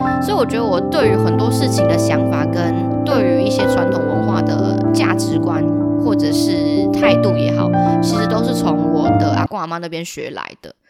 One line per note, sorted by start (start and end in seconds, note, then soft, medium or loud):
0.00 0.99 F2 soft
0.00 1.07 C3 soft
0.00 0.76 G3 soft
0.00 0.50 C4 soft
0.00 0.25 D4 soft
0.00 1.06 E4 soft
0.00 0.48 C5 medium
0.00 0.99 G5 soft
0.00 1.01 C6 soft
0.05 1.03 E6 soft
0.05 1.03 A6 soft
0.25 0.50 D4 soft
0.50 0.93 C4 soft
0.76 1.04 G3 soft
1.02 4.06 A2 soft
1.02 1.78 A4 medium
1.33 1.77 C4 soft
1.60 2.03 G3 soft
1.78 3.11 D5 medium
1.89 2.29 E4 soft
2.14 2.53 C4 soft
2.40 2.79 E3 soft
2.65 3.03 C4 soft
2.90 3.13 D4 soft
3.11 3.52 C4 soft
3.11 3.61 C5 soft
3.38 3.62 D4 soft
3.59 4.01 C4 soft
3.59 6.51 B4 medium
3.88 4.11 G3 soft
4.12 7.01 A2 soft
4.34 4.73 D4 soft
4.59 4.98 G3 soft
4.84 5.22 E4 soft
5.07 5.46 D4 soft
5.32 5.70 E3 soft
5.56 5.94 D4 soft
5.80 6.04 E4 soft
6.04 6.43 D4 soft
6.30 6.53 E4 soft
6.53 6.93 D4 soft
6.76 7.03 G3 soft
7.02 9.05 A#2 soft
7.02 7.76 D5 medium
7.32 7.75 D4 soft
7.60 8.02 F3 soft
7.73 9.07 G5 medium
7.86 8.26 E4 soft
8.10 8.50 D4 soft
8.10 9.04 F5 soft
8.10 9.06 D6 soft
8.16 9.07 E6 soft
8.16 9.09 A6 soft
8.33 8.73 A#3 soft
8.58 8.98 D4 soft
8.82 9.08 E4 soft
9.05 9.46 G#2 soft
9.05 9.46 F5 medium
9.32 9.46 C4 soft